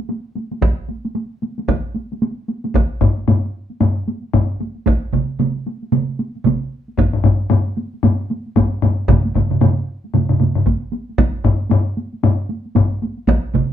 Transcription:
0.09 taiko high
0.35 taiko high
0.51 taiko high
0.62 taiko, taiko high
0.89 taiko high
1.05 taiko high
1.15 taiko high
1.42 taiko high
1.58 taiko high
1.68 taiko, taiko high
1.95 taiko high
2.12 taiko high
2.22 taiko high
2.48 taiko high
2.64 taiko high
2.74 taiko, taiko high
3.01 taiko, taiko low-mid, taiko high
3.17 taiko high
3.28 taiko low-mid, taiko high
3.44 taiko high
3.70 taiko high
3.80 taiko low-mid, taiko high
3.97 taiko high
4.08 taiko high
4.23 taiko high
4.34 taiko, taiko low-mid, taiko high
4.60 taiko high
4.75 taiko high
4.86 taiko, taiko high
5.13 taiko, taiko mid, taiko high
5.29 taiko high
5.39 taiko mid, taiko high
5.56 taiko high
5.67 taiko high
5.82 taiko high
5.92 taiko mid, taiko high
6.08 taiko high
6.19 taiko high
6.35 taiko high
6.44 taiko, taiko mid, taiko high
6.62 taiko high
6.88 taiko high
6.97 taiko, taiko low-mid, taiko high
7.13 taiko low-mid
7.24 taiko, taiko low-mid, taiko high
7.40 taiko high
7.50 taiko low-mid, taiko high
7.67 taiko high
7.77 taiko high
7.94 taiko high
8.03 taiko low-mid, taiko high
8.19 taiko high
8.30 taiko high
8.46 taiko high
8.56 taiko, taiko low-mid, taiko high
8.73 taiko high
8.82 taiko low-mid, taiko high
8.99 taiko high
9.08 taiko, taiko low-mid, taiko mid, taiko high
9.25 taiko high
9.34 taiko, taiko low-mid, taiko mid, taiko high
9.50 taiko low-mid, taiko mid
9.61 taiko low-mid, taiko mid, taiko high
9.78 taiko high
10.04 taiko high
10.14 taiko low-mid, taiko mid, taiko high
10.29 taiko low-mid, taiko mid, taiko high
10.40 taiko low-mid, taiko mid, taiko high
10.55 taiko low-mid, taiko mid
10.66 taiko, taiko high
10.82 taiko high
10.93 taiko high
11.09 taiko high
11.18 taiko, taiko high
11.44 taiko, taiko low-mid, taiko high
11.61 taiko high
11.70 taiko low-mid, taiko high
11.86 taiko high
11.97 taiko high
12.13 taiko high
12.23 taiko low-mid, taiko high
12.50 taiko high
12.65 taiko high
12.75 taiko, taiko low-mid, taiko high
12.91 taiko high
13.02 taiko high
13.18 taiko high
13.27 taiko, taiko high
13.54 taiko, taiko mid, taiko high

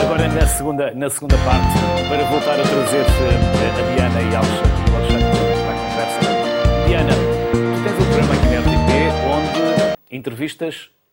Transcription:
Already playing: D#3 A#3 D#4 G4 A#4 G5 D#6
0.18 A#1 D#3 G3 D#4 G4 A#4, closed hi-hat
0.29 D#4 G4 A#4 F5, closed hi-hat
0.41 kick, crash
1.29 F1 F2 C3 F3 A3 C4 F4 A4 F5 C6, kick, crash
1.52 F2 F3 A3 C4 F4 A4 A5, kick, closed hi-hat
1.63 F1, kick, closed hi-hat
1.74 F2 F3 A3 C4 F4 A4, snare, closed hi-hat
1.97 F2 C3 F3 A3 C4 F4 A4 F5, closed hi-hat
2.08 A3 C4 F4 A4
2.19 F3 A3 C4, closed hi-hat
2.23 F4
2.31 A3 C4 F4 A4, snare
2.41 C4 F4 D5, closed hi-hat
2.45 F3 A3
2.52 closed hi-hat
2.63 F2 F3 A3 C4 F4 A4 D#5, snare, closed hi-hat
2.86 F3 A3 C4 F4 A4 D5, closed hi-hat
2.90 F2 C3
2.98 A3 C4 F4 A4
3.08 F1 F2 C3 F3 A3 C4 F4 A4 C5, kick, closed hi-hat
3.12 C4 F4
3.30 F1 A3 C4 F4 A4, kick, closed hi-hat
3.34 F3 A3
3.42 F1, kick, closed hi-hat
3.52 F2 F3 A3 C4 F4 A4, snare, closed hi-hat
3.74 F3 A3 C4 F4 A4, closed hi-hat
3.78 F2 C3
3.84 A3 C4 F4 A4
3.97 F2 F3 A3 C4 F4, closed hi-hat
4.07 A3 C4 F4 A4, snare
4.20 F3 A3 C4 F4, closed hi-hat
4.31 closed hi-hat
4.41 F2 F3 A3 C4 F4 A4, snare, closed hi-hat
4.47 F4
4.63 F1 C3 F3 A3 C4 F4 A4, kick, closed hi-hat
4.68 F2
4.75 A3 C4 F4 A4, closed hi-hat
4.86 A#1 A#2 D3 A#3 D4 F4 A#4 D6, kick, closed hi-hat
5.08 A#2 A#3 D4 F4 A#4 F5, kick, closed hi-hat
5.13 A#3
5.21 A#1, kick, closed hi-hat
5.32 A#2 D3 A#3 D4 F4 A#4, snare, closed hi-hat
5.53 A#2 D3 A#3 D4 F4 A#4 G5, closed hi-hat
5.66 D4 F4 A#4
5.76 D3 A#3 D4 F4, closed hi-hat
5.88 D4 F4 A#4, snare
5.98 A#3 D4 F4, closed hi-hat
6.10 closed hi-hat
6.20 A#2 D3 A#3 D4 F4 A#4 F5, snare, closed hi-hat
6.42 A#2 D3 A#3 D4 F4 A#4 D5, closed hi-hat
6.55 D4 F4 A#4
6.65 A#1 A#2 D3 A#3 D4 F4 A#4, kick, closed hi-hat
6.87 A#1 A#3 D4 F4 A#4, kick, closed hi-hat
6.98 A#1, kick, closed hi-hat
7.08 A#2 D3 A#3 D4 F4 A#4, snare, closed hi-hat
7.32 A#2 D3 A#3 D4 F4 A#4, closed hi-hat
7.43 D4 F4 A#4
7.53 A#2 D3 A#3 D4 F4, closed hi-hat
7.65 D4 F4 A#4
7.75 A#3 D4 F4, closed hi-hat
7.87 closed hi-hat
7.98 C2 A#2 D3 A#3 D4 F4 A#4, snare
8.11 snare
8.20 D2 A#2 D3 A#3 D4 F4 A#4, snare
8.31 D4 F4 A#4, snare
8.42 D#2 D#3 G3 A#3 D#4 G4 A#4 G5 D#6, kick, crash
8.65 D#3 A#3 D#4 G4 A#4 A5, kick, closed hi-hat
8.76 D#2, kick, closed hi-hat
8.86 D#3 G3 A#3 D#4 G4 A#4, snare, closed hi-hat
9.09 D#3 G3 A#3 D#4 G4 A#4 G5, closed hi-hat
9.21 D#4 G4 A#4
9.31 G3 A#3 D#4 G4, closed hi-hat
9.43 D#4 G4 A#4, snare
9.53 A#3 D#4 G4 D#5, closed hi-hat
9.65 closed hi-hat
9.76 D#3 G3 A#3 D#4 G4 A#4, snare, closed hi-hat

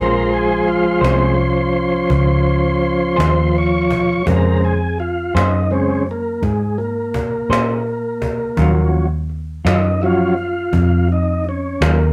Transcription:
Already playing: A#1 F3 G#3 A#3 C#4 G#4 C5
0.00 A#4
0.30 G#4, cajon slap
0.66 F4, cajon slap
1.01 C2 G#3 A#3 C4 C#4 G#4 C5, cajon slap
1.39 cajon slap
1.74 cajon slap
2.10 C#2, cajon bass
2.46 cajon slap
2.82 cajon slap
3.16 D#2 A#3 C#4 G#4 C5, cajon slap
3.53 C5, cajon slap
3.58 C#5
3.91 cajon bass
4.26 F2 C#3 G#3 C4 A#4, cajon bass
4.63 G#4, cajon slap
4.99 F4, cajon slap
5.35 F#2 A#3 C#4 D#4 G#4 C5, cajon slap
5.70 C#3 G#3 C4 C#4, cajon slap
6.07 cajon slap
6.09 A#3, cajon slap
6.42 G#2 G#3, cajon bass, cajon slap
6.78 A#3, cajon slap
7.14 cajon bass
7.50 A#2 A#3 C#4 G#4 C5, cajon slap
7.87 cajon slap
8.22 cajon bass
8.57 D#2 D#3 F3 F#3 C#4 F4, cajon bass
8.61 F#3 C#4
8.93 cajon slap
9.29 cajon slap
9.65 F#2 D#3 F#3 C#4 D#4 F4, cajon slap
10.01 F3 F#3 C#4 E4, cajon slap
10.06 F4
10.37 cajon slap
10.39 cajon slap
10.73 F2, cajon bass
11.08 D#4, cajon slap
11.44 cajon slap
11.49 C#4
11.81 D#2 D#3 F#3 A#3 C#4 F4, cajon slap

